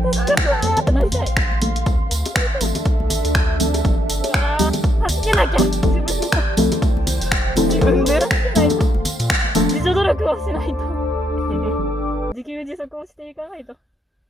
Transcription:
Already playing: synth stab F3 A3 A#3 D4 A4, ambient pad F3 C5 G5
0.10 analog synth bass A#1, ambient pad C6, open hi-hat
0.20 ambient pad F5
0.27 closed hi-hat, high bongo, high conga
0.37 finger snap, kick, closed hi-hat
0.62 analog synth bass F2, synth stab F3 A3 A#3 D4 A4, open hi-hat
0.77 closed hi-hat, high bongo, low conga
0.87 kick, closed hi-hat
1.01 analog synth bass F1, high conga
1.12 analog synth bass F2, open hi-hat, low conga
1.26 analog synth bass A#1, closed hi-hat
1.37 finger snap, kick, closed hi-hat
1.52 high conga
1.61 synth stab F3 A3 A#3 D4 A4, open hi-hat, low conga
1.76 closed hi-hat
1.86 analog synth bass D2, synth stab F3 A3 C4 D4 A4, ambient pad D4, kick, closed hi-hat, tambourine
1.94 ambient pad A4
2.01 ambient pad E5
2.11 analog synth bass D2, open hi-hat, tambourine
2.26 closed hi-hat, tambourine, high bongo
2.36 finger snap, kick, closed hi-hat, tambourine
2.61 analog synth bass A1, synth stab F3 A3 C4 D4 A4, open hi-hat, tambourine, high conga
2.75 closed hi-hat, tambourine, high bongo, low conga
2.85 kick, closed hi-hat, tambourine
3.00 analog synth bass C2, high conga
3.10 analog synth bass A1, open hi-hat, tambourine, low conga
3.25 analog synth bass D2, closed hi-hat, tambourine
3.35 finger snap, kick, closed hi-hat, tambourine
3.60 synth stab F3 A3 C4 D4 A4, open hi-hat, tambourine, low conga
3.74 closed hi-hat, tambourine, high bongo
3.85 analog synth bass G1, synth stab F3 G3 B3 D4 G4, ambient pad G4, kick, closed hi-hat, tambourine
4.09 analog synth bass G1, open hi-hat, tambourine
4.21 ambient pad D5, closed hi-hat, tambourine, high bongo
4.32 ambient pad A5, finger snap, kick, closed hi-hat, tambourine
4.59 analog synth bass D2, synth stab F3 G3 B3 D4 G4, open hi-hat, tambourine
4.73 closed hi-hat, tambourine, high bongo, low conga
4.84 kick, closed hi-hat, tambourine
4.98 analog synth bass F1
5.09 analog synth bass D2, open hi-hat, tambourine, low conga
5.23 analog synth bass G1, closed hi-hat, tambourine
5.33 finger snap, kick, closed hi-hat, tambourine
5.58 synth stab F3 G3 B3 D4 G4, open hi-hat, tambourine, low conga
5.72 closed hi-hat, tambourine
5.83 analog synth bass F1, synth stab F3 A3 C4 E4 A4, ambient pad F3, kick, closed hi-hat, tambourine
5.89 ambient pad C5
6.08 analog synth bass F1, open hi-hat, tambourine
6.20 ambient pad G5, closed hi-hat, tambourine, high bongo
6.32 finger snap, kick, closed hi-hat, tambourine
6.57 analog synth bass C2, synth stab F3 A3 C4 E4 A4, open hi-hat, tambourine, high conga
6.72 closed hi-hat, tambourine, high bongo, low conga
6.82 kick, closed hi-hat, tambourine
6.97 analog synth bass C2, high conga
7.07 analog synth bass C2, open hi-hat, tambourine, low conga
7.21 analog synth bass F1, closed hi-hat, tambourine
7.32 finger snap, kick, closed hi-hat, tambourine
7.56 synth stab F3 A3 C4 E4 A4, open hi-hat, tambourine, low conga
7.70 closed hi-hat, tambourine, high bongo
7.81 analog synth bass A#1, synth stab F3 A3 A#3 D4 A4, kick, closed hi-hat, tambourine
7.95 ambient pad F5
8.06 analog synth bass A#1, open hi-hat, tambourine
8.11 ambient pad C6
8.21 closed hi-hat, tambourine, high bongo
8.31 finger snap, kick, closed hi-hat, tambourine
8.55 analog synth bass F2, synth stab F3 A3 A#3 D4 A4, open hi-hat, tambourine, high conga
8.69 closed hi-hat, tambourine, high bongo, low conga
8.81 kick, closed hi-hat, tambourine
8.95 analog synth bass F1, high conga
9.05 open hi-hat, tambourine, low conga
9.19 analog synth bass A#2, closed hi-hat, tambourine
9.30 finger snap, kick, closed hi-hat, tambourine
9.44 high conga
9.55 analog synth bass F1, synth stab F3 A3 A#3 D4 A4, open hi-hat, tambourine, low conga
9.69 closed hi-hat, tambourine
9.80 analog synth bass D2, synth stab F3 A3 C4 D4 A4, ambient pad D4, analog synth pad C5 D5 A5 D6, sub drop
10.07 ambient pad A4
10.22 ambient pad E6
10.54 synth stab F3 A3 C4 D4 A4
11.53 synth stab F3 A3 C4 D4 A4
11.78 analog synth bass G1, synth stab F3 G3 B3 D4 G4, ambient pad G4, analog synth pad B4 G5
11.83 ambient pad D5

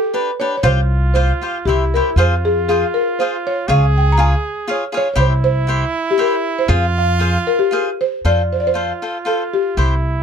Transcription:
Already playing: trumpet G4, marimba A4
0.14 cavaquinho D4 G4 B4 D5, marimba B4
0.40 cavaquinho D4 G4 B4 D5, marimba C#5
0.57 marimba C#5
0.63 upright bass C2, cavaquinho F4 G4 C5 F5, trumpet F4, marimba C5
1.14 cavaquinho F4 G4 C5 F5, marimba C5
1.42 cavaquinho F4 G4 C5 F5
1.65 upright bass C2, trumpet E4, cavaquinho E4 G4 C5 E5, marimba G4
1.94 cavaquinho E4 G4 C5 E5, marimba A#4
2.16 upright bass F2, trumpet F4, cavaquinho F4 G#4 C5 F5, marimba C5
2.45 marimba G#4
2.69 cavaquinho F4 G#4 C5 F5, marimba G#4
2.94 marimba A#4
3.19 cavaquinho F4 G#4 C5 F5, marimba C5
3.47 marimba C#5
3.68 upright bass C#2, cavaquinho F4 G#4 C#5 F5, trumpet G#4, marimba F5
3.98 marimba G5
4.12 marimba A#5
4.17 cavaquinho F4 G#4 C#5 F5, marimba G#5
4.67 cavaquinho F4 G#4 C#5 F5, marimba C#5
4.92 cavaquinho F4 G#4 C#5 F5
4.97 marimba C#5
5.14 upright bass C2, cavaquinho E4 G4 C5 E5, trumpet E4, marimba C#5
5.20 marimba C5
5.44 marimba C5
5.67 cavaquinho E4 G4 C5 E5
6.11 marimba G4
6.18 cavaquinho E4 G4 C5 E5, marimba A#4
6.59 marimba C5
6.68 upright bass F2, cavaquinho F4 G#4 C5 F5, trumpet F4
6.98 marimba F5
7.19 cavaquinho F4 G#4 C5 F5
7.47 marimba A#4
7.59 marimba G4
7.71 cavaquinho F4 G#4 C5 F5, marimba A#4
8.01 marimba C5
8.25 upright bass F2, cavaquinho F4 A4 C5 F5, trumpet F4, marimba D5
8.53 marimba C5
8.60 marimba D5
8.67 marimba C5
8.74 cavaquinho F4 A4 C5 F5
9.02 cavaquinho F4 A4 C5 F5
9.25 cavaquinho F4 A4 C5 F5, marimba A4
9.54 marimba G4
9.77 upright bass C2, cavaquinho E4 G4 C5 E5, trumpet E4

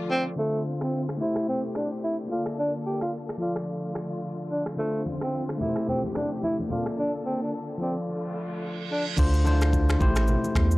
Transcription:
Already playing: string section D3 A3 F4, tine electric piano F3 F4 A4 D5
0.11 tenor saxophone C4
0.36 tine electric piano D3 D4 F4 C5, string section D3 C4 F4, tenor saxophone A3
0.81 tenor saxophone C4, finger snap, cross-stick
1.09 finger snap, cross-stick
1.17 string section C3 A3 G4, tine electric piano A3 E4 G4, tenor saxophone E4
1.22 tine electric piano C5
1.36 finger snap, cross-stick
1.48 tenor saxophone C4
1.75 tenor saxophone D4, finger snap, cross-stick
2.04 tenor saxophone E4
2.27 string section D3 A#3 A4, tine electric piano A#3 F4 A4, tenor saxophone F4
2.32 tine electric piano D5
2.46 finger snap, cross-stick
2.59 tenor saxophone D4
2.86 tenor saxophone G4
3.01 tenor saxophone F4, finger snap, cross-stick
3.29 finger snap, cross-stick
3.38 string section D3 A3 F4, tine electric piano F3 F4 A4, tenor saxophone F4
3.43 tine electric piano D5
3.56 finger snap, cross-stick
3.95 finger snap, cross-stick
4.51 tenor saxophone D4
4.66 finger snap, cross-stick
4.77 tine electric piano D3 D4 F4 C5, tenor saxophone A3, string section C4 F4, shaker
5.06 high conga, shaker
5.21 tenor saxophone C4, finger snap, cross-stick, shaker
5.33 shaker
5.49 finger snap, cross-stick
5.58 string section C3 A3 G4, tine electric piano A3 E4 G4, tenor saxophone E4, high conga, low conga, shaker
5.63 tine electric piano A#4
5.69 tine electric piano C5
5.76 finger snap, cross-stick
5.87 tenor saxophone C4, low conga, shaker
6.04 high conga, shaker
6.15 tenor saxophone D4, finger snap, cross-stick, high conga
6.31 shaker
6.43 tenor saxophone E4, high conga, shaker
6.59 high conga, shaker
6.68 string section D3 A#3 A4, tine electric piano A#3 F4 A4, tenor saxophone F4, high conga, low conga, shaker
6.73 tine electric piano D5
6.86 finger snap, cross-stick
6.99 tenor saxophone D4
7.26 tenor saxophone C4
7.42 tenor saxophone D4
7.78 tine electric piano F3 F4 A4, string section A3 F4, tenor saxophone C4
7.83 tine electric piano D5
8.08 reverse cymbal
8.91 tenor saxophone D4
9.17 analog synth bass D2, tine electric piano D3 D4 F4 C5, kick, crash, shaker
9.34 shaker
9.44 tine electric piano D3 D4 E4 C5, high conga, shaker
9.53 tine electric piano F4
9.61 finger snap, cross-stick, shaker
9.73 kick, shaker
9.89 finger snap, cross-stick, shaker
9.99 analog synth bass A1, tine electric piano A3 E4 G4 C5, kick, high conga, low conga, shaker
10.16 finger snap, cross-stick, shaker
10.28 low conga, shaker
10.44 high conga, shaker
10.55 analog synth bass E2, finger snap, kick, cross-stick, high conga, shaker
10.71 shaker

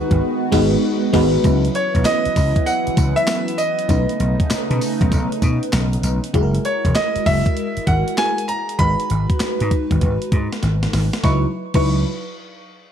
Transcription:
Already playing: analog synth pad D#3 G#3 B3 F#4, fm electric piano G#3 B3 D#4 F#4 B4, grand piano B4
0.11 slap bass G#1, kick, closed hi-hat
0.52 slap bass G#1, fm electric piano G#3 B3 D#4 F#4 B4, kick, snare, crash
1.13 slap bass G#1, fm electric piano G#3 B3 D#4 F#4 B4, kick, snare, crash
1.43 slap bass C#2, analog synth pad E3 F#3 B3 E4, fm electric piano F#3 C#4 E4 B4, kick, closed hi-hat, tambourine
1.65 closed hi-hat
1.75 grand piano C#5, closed hi-hat
1.95 slap bass B1, kick, closed hi-hat
2.05 grand piano D#5, snare, clap, closed hi-hat, tambourine
2.25 muted slap bass stroke, closed hi-hat
2.36 slap bass C#2, kick, open hi-hat, tambourine
2.56 kick, closed hi-hat
2.66 grand piano F#5, closed hi-hat, tambourine
2.87 muted slap bass stroke, closed hi-hat
2.97 slap bass C#2, kick, closed hi-hat, tambourine
3.16 grand piano E5, closed hi-hat
3.27 snare, clap, closed hi-hat, tambourine
3.48 closed hi-hat
3.58 grand piano D#5, closed hi-hat, tambourine
3.79 closed hi-hat
3.88 slap bass B1, analog synth pad C#3 A3 D#4, fm electric piano A3 C#4 D#4 B4, kick, closed hi-hat, tambourine
4.09 closed hi-hat
4.20 slap bass B1, closed hi-hat
4.40 kick, closed hi-hat
4.50 muted slap bass stroke, snare, clap, closed hi-hat, tambourine
4.70 slap bass B2, closed hi-hat
4.81 open hi-hat, tambourine
5.01 slap bass B1, kick, closed hi-hat
5.12 slap bass B1, kick, closed hi-hat, tambourine
5.32 closed hi-hat
5.42 slap bass B2, kick, closed hi-hat, tambourine
5.63 closed hi-hat
5.73 slap bass B1, snare, clap, closed hi-hat, tambourine
5.93 closed hi-hat
6.03 slap bass B1, closed hi-hat, tambourine
6.24 closed hi-hat
6.34 slap bass F#1, fm electric piano G#3 E4 F#4 G#4, kick, closed hi-hat
6.43 fm electric piano A#4
6.55 closed hi-hat
6.65 grand piano C#5, closed hi-hat
6.85 slap bass E1, kick, closed hi-hat
6.95 grand piano D#5, snare, clap, closed hi-hat
7.16 muted slap bass stroke, closed hi-hat
7.26 slap bass F#1, grand piano E5, kick, open hi-hat
7.46 kick, closed hi-hat
7.57 closed hi-hat
7.77 muted slap bass stroke, closed hi-hat
7.87 slap bass G#1, grand piano F#5, kick, closed hi-hat
8.08 closed hi-hat
8.18 fm electric piano G#3 E4 F#4 G#4, grand piano G#5, snare, clap, closed hi-hat
8.26 fm electric piano A#4
8.38 closed hi-hat
8.48 grand piano A#5, closed hi-hat
8.69 closed hi-hat
8.79 slap bass G#1, fm electric piano G#3 D#4 F#4 B4, grand piano B5, kick, closed hi-hat
9.00 closed hi-hat
9.10 slap bass G#1, closed hi-hat
9.30 kick, closed hi-hat
9.40 muted slap bass stroke, snare, clap, closed hi-hat
9.60 slap bass G#2, closed hi-hat
9.71 kick, closed hi-hat
9.91 slap bass G#1, kick, closed hi-hat
10.01 slap bass G#1, kick, closed hi-hat
10.22 closed hi-hat
10.32 slap bass G#2, kick, closed hi-hat
10.53 snare, closed hi-hat
10.63 slap bass G#1, snare, closed hi-hat
10.83 snare, closed hi-hat
10.93 slap bass G#1, snare, open hi-hat
11.13 snare, closed hi-hat
11.24 slap bass C#2, fm electric piano F#3 D#4 E4 B4, grand piano C#6, kick, snare
11.74 slap bass C#2, fm electric piano F#3 D#4 E4 B4, grand piano C#6, kick, crash

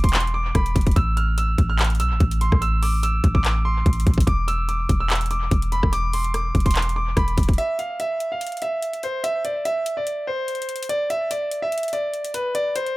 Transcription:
Already playing: 808-style bass E1
0.04 grand piano C6, kick, closed hi-hat
0.09 closed hi-hat
0.13 clap, closed hi-hat
0.20 closed hi-hat
0.27 closed hi-hat
0.34 grand piano D6
0.55 808-style bass E1, grand piano B5, kick, cross-stick, closed hi-hat
0.66 closed hi-hat
0.76 808-style bass E1, kick, closed hi-hat
0.81 closed hi-hat
0.87 kick, closed hi-hat
0.91 closed hi-hat
0.96 808-style bass A1, grand piano E6, kick, closed hi-hat
1.17 grand piano F6, closed hi-hat
1.38 grand piano E6, closed hi-hat
1.58 808-style bass A1, kick, closed hi-hat
1.70 grand piano F6
1.79 clap, closed hi-hat
1.85 closed hi-hat
1.90 closed hi-hat
1.95 closed hi-hat
2.00 808-style bass B1, grand piano E6, closed hi-hat
2.11 808-style bass A1
2.20 808-style bass A1, kick, closed hi-hat
2.31 closed hi-hat
2.41 grand piano C6, closed hi-hat
2.52 808-style bass A1, kick, cross-stick
2.62 grand piano E6, closed hi-hat
2.83 grand piano D6, open hi-hat
3.03 grand piano E6, closed hi-hat
3.24 808-style bass A1, kick, closed hi-hat
3.35 grand piano D6, kick
3.45 clap, closed hi-hat
3.65 grand piano C6
3.86 808-style bass A1, kick, closed hi-hat
3.93 closed hi-hat
4.00 closed hi-hat
4.07 808-style bass A1, kick, closed hi-hat
4.14 closed hi-hat
4.18 kick, closed hi-hat
4.27 808-style bass E1, grand piano D6, kick, closed hi-hat
4.48 grand piano E6, closed hi-hat
4.69 grand piano D6, closed hi-hat
4.89 808-style bass E1, kick, closed hi-hat
5.00 grand piano E6
5.10 clap, closed hi-hat
5.16 closed hi-hat
5.21 closed hi-hat
5.26 closed hi-hat
5.31 grand piano D6, closed hi-hat
5.51 808-style bass E1, kick, closed hi-hat
5.62 closed hi-hat
5.72 grand piano B5, closed hi-hat
5.83 808-style bass E1, kick, cross-stick
5.93 grand piano D6, closed hi-hat
6.13 grand piano C6, closed hi-hat, open hi-hat
6.24 closed hi-hat
6.34 grand piano D6, cross-stick, closed hi-hat
6.55 808-style bass E1, kick, closed hi-hat
6.60 closed hi-hat
6.66 grand piano C6, kick, closed hi-hat
6.71 closed hi-hat
6.75 clap
6.82 closed hi-hat
6.89 closed hi-hat
6.96 grand piano D6
7.17 808-style bass E1, grand piano B5, kick, cross-stick, closed hi-hat
7.28 closed hi-hat
7.38 808-style bass E1, kick, closed hi-hat
7.43 closed hi-hat
7.49 kick, closed hi-hat
7.53 closed hi-hat
7.58 grand piano E5, closed hi-hat
7.79 grand piano F5, closed hi-hat
8.00 grand piano E5, closed hi-hat
8.20 closed hi-hat
8.32 grand piano F5
8.41 closed hi-hat
8.47 closed hi-hat
8.52 closed hi-hat
8.57 closed hi-hat
8.62 grand piano E5, closed hi-hat
8.82 closed hi-hat
8.93 closed hi-hat
9.03 grand piano C5, closed hi-hat
9.24 grand piano E5, closed hi-hat
9.45 grand piano D5, closed hi-hat
9.65 grand piano E5, closed hi-hat
9.86 closed hi-hat
9.97 grand piano D5
10.07 closed hi-hat
10.27 grand piano C5
10.48 closed hi-hat
10.55 closed hi-hat
10.62 closed hi-hat
10.69 closed hi-hat
10.76 closed hi-hat
10.83 closed hi-hat
10.89 grand piano D5, closed hi-hat
11.10 grand piano E5, closed hi-hat
11.31 grand piano D5, closed hi-hat
11.51 closed hi-hat
11.62 grand piano E5
11.72 closed hi-hat
11.78 closed hi-hat
11.83 closed hi-hat
11.88 closed hi-hat
11.93 grand piano D5, closed hi-hat
12.14 closed hi-hat
12.25 closed hi-hat
12.34 grand piano B4, closed hi-hat
12.55 grand piano D5, closed hi-hat
12.76 grand piano C5, closed hi-hat
12.87 closed hi-hat

